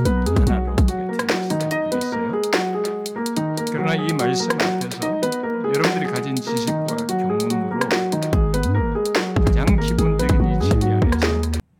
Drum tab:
HH |x-xxx--xx--x--xx|x-xx---x---x-x-x|x-xx---xx--x--xx|x-xx---x---x-x-x|
SD |-----------ro---|--------o-------|-----------ro---|--------o-------|
BD |---o---o--------|----------------|----------------|----------------|

HH |x-xxx--xx--x--xx|x-xx---x---x-x-x|x-xx---xx--x--xx|
SD |-----------ro---|--------o-------|-----------ro---|
BD |----------------|o---------oo-o--|---o---o--o-----|